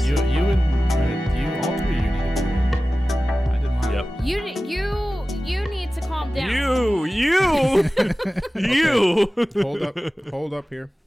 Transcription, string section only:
Already playing: E3 G3 B3 A4 F#5
4.20 F#3
4.56 C#4
5.44 A4

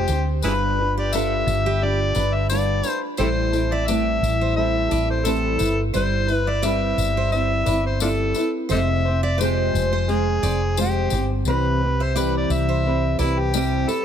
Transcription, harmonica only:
Already playing: G4
0.44 E4 G#4 B4
0.99 D5
1.14 E5
1.84 D5
2.34 E5
2.50 D5
3.19 G4 A4 C5
3.73 D5
3.87 E5
4.56 E5
5.11 C5
5.26 A4
5.96 C5
6.32 B4
6.49 D5
6.64 E5
7.32 E5
7.86 C5
8.02 D4 F4 A4
8.71 A4 C5 E5
9.23 D5
9.40 C5
10.10 G#4
10.81 G4
11.49 B4
12.03 C5
12.18 B4
12.37 D5
12.52 E5
13.20 E4
13.39 G4
13.89 A4

